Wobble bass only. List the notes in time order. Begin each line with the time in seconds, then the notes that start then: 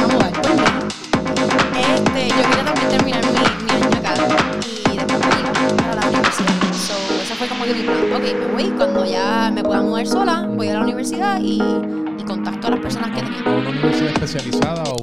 Already playing: G#1
0.34 B1
0.67 G#1
1.13 G#1
1.51 G#1
1.60 G#1
1.83 G#1
2.06 G#1
2.44 G#1
2.67 B1
2.76 G#1
2.99 G#1
3.37 G#1
3.69 G#1
4.06 B1
4.39 G#1
4.85 G#1
5.23 G#1
5.32 G#1
5.55 G#1
5.78 G#1
6.02 G#1